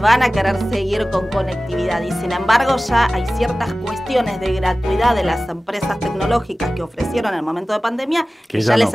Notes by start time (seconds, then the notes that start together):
Already playing: B1 F#3 F#4 F#5
0.14 A3 A4 B4, high conga, claves, maracas
0.34 F#1, high conga, low timbale, maracas
0.47 low timbale
0.53 F#3 F#4 F#5, maracas
0.61 low timbale
0.73 high conga, high timbale, claves, maracas
0.93 A2 A3 A4 C#5, high conga, high timbale, maracas
1.12 high conga, maracas
1.30 B1 B2 F#3 F#4 D5 F#5, high conga, high timbale, claves, maracas
1.50 C#3 E5, high conga, high timbale, maracas
1.70 B2 A3 A4 B4 D#5, high conga, maracas
1.91 C#2, high conga, high timbale, low timbale, claves, maracas
2.09 D#3 F3 F4 F5 F#5, high conga, maracas
2.28 C#3 F3 F4 F5, high conga, high timbale, maracas
2.49 C#3 F5, high conga, high timbale, maracas
2.68 G#3 G#4 B4, high conga, high timbale, claves, maracas
2.88 B1 F3 F#3 F#4 F#5 G#5, high conga, maracas
3.07 D#3 F#5, high conga, high timbale, maracas
3.27 D#3 A3 A4 B4 G#5, high conga, high timbale, claves, maracas
3.47 F#1 A3 A4 B4, high conga, maracas
3.67 F#3 F#4 F#5, high conga, maracas
3.85 F#3 A5, high conga, high timbale, claves, maracas
4.06 C#3 A3 A4 C#5 F#5, high conga, high timbale, maracas
4.26 high conga, maracas
4.45 B1 F#3 F#4 F#5, high conga, high timbale, claves, maracas
4.65 F#3 A5, high conga, high timbale, maracas
4.83 D#3 A3 A4 B4 G#5, high conga, maracas
5.04 C#2, high conga, high timbale, low timbale, claves, maracas
5.23 D#3 F3 F4 F5 F#5, high conga, maracas
5.81 C#2 C#3 G#4 B4 C#5 G#5, high conga, high timbale, claves, maracas
6.01 C#2 C#3 G#4 B4 C#5 G#5, high conga, high timbale, claves, maracas
6.20 B1 D#3 F#4 A4 B4 F#5, high conga, high timbale, claves, maracas
6.60 B1 D#3 F#4 A4 B4 F#5, high conga, high timbale, claves, maracas
6.99 E2 E3 B3 C#4 D4 E4 F#4 G#5, low conga, low timbale, claves, maracas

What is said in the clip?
van a querer seguir con conectividad y sin embargo ya hay ciertas cuestiones de gratuidad de las empresas tecnológicas que ofrecieron en el momento de pandemia que ya, les